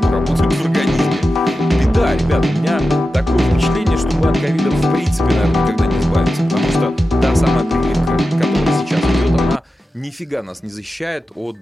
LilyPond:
<<
  \new Staff \with { instrumentName = "Tine electric piano" } { \time 4/4 \key e \minor \tempo 4 = 125 <b e' g'>8 r16 <b e' g'>16 r8 <b e' g'>8 <b e' g'>16 r16 <b e' g'>16 <b e' g'>16 r16 <b e' g'>8 r16 | <b e' g'>8 r16 <b e' g'>16 r8 <b e' g'>8 <b e' g'>16 r8 <b e' g'>8. <b e' g'>16 r16 | <b e' g'>8 r16 <b e' g'>16 r8 <b e' g'>8 <b e' g'>16 r8 <b e' g'>8. <b e' g'>16 r16 | <b e' g'>8 r16 <b e' g'>16 r8 <b e' g'>8 <b e' g'>16 r8 <b e' g'>8. <b e' g'>16 r16 |
<b e' g'>8 r16 <b e' g'>16 r8 <b e' g'>8 <b e' g'>16 r8 <b e' g'>8. <b e' g'>16 r16 | }
  \new Staff \with { instrumentName = "Reed electric piano" } { \clef bass \time 4/4 \key e \minor r8 e8 d16 e16 g16 d16 d16 r16 e16 r8 e8 a16 | r8 e8 d16 e16 g16 d16 d16 r16 e16 r8 e8 a16 | r8 e8 d16 e16 g16 d16 d16 r16 e16 r8 e8 a16 | r8 e8 d16 e16 g16 d16 d16 r16 e16 r8 e8 a16 |
r8 e8 d16 e16 g16 d16 d16 r16 e16 r8 e8 a16 | }
  \new Staff \with { instrumentName = "Detuned saw bass" } { \clef bass \time 4/4 \key e \minor e,,8. d,,16 r8. d,,16 r4. b,,8 | e,,8. d,,16 r8. d,,16 r8. b,,8. e,,16 r16 | e,,8. d,,16 r8. d,,16 r8. b,,8. e,,16 r16 | e,,8. d,,16 r8. d,,16 r8. b,,8. e,,16 r16 |
e,,8. d,,16 r8. d,,16 r8. b,,8. e,,16 r16 | }
  \new DrumStaff \with { instrumentName = "Drums" } \drummode { \time 4/4 <hh bd>8 hh16 <hh bd>16 <hh sn>16 hh16 <hh sn>16 <hh sn>16 <hh sn>16 <hh sn>16 <hh bd>16 hh16 <hh sn>16 sn16 <hh sn>16 <hh bd>16 | <hh bd>16 sn16 hh16 <hh bd>16 <hh sn>16 hh16 hh16 <hh sn>16 hh8 <hh bd>16 hh16 <hh sn>16 bd16 <hh sn>16 hh16 | <hh bd>8 hh16 <hh bd>16 <hh sn>16 hh16 <hh sn>16 <hh sn>16 hh16 sn16 <hh bd>16 hh16 <hh sn>16 sn16 <hh sn>16 hh16 | <hh bd>16 sn16 hh16 <hh bd>16 <hh sn>16 hh16 hh32 <hh sn>32 <hh sn>32 <hh sn>32 hh8 <hh bd>16 hh16 <hh sn>16 bd16 <hh sn>16 hh16 |
hh16 <hh sn>16 hh16 hh16 <hh sn>16 hh16 <hh sn>16 <hh sn>16 <hh sn>16 hh16 <hh sn>32 <hh sn>32 <hh sn>32 <hh sn>32 <hh sn>16 hh16 <hh sn>16 <hh sn>16 | }
>>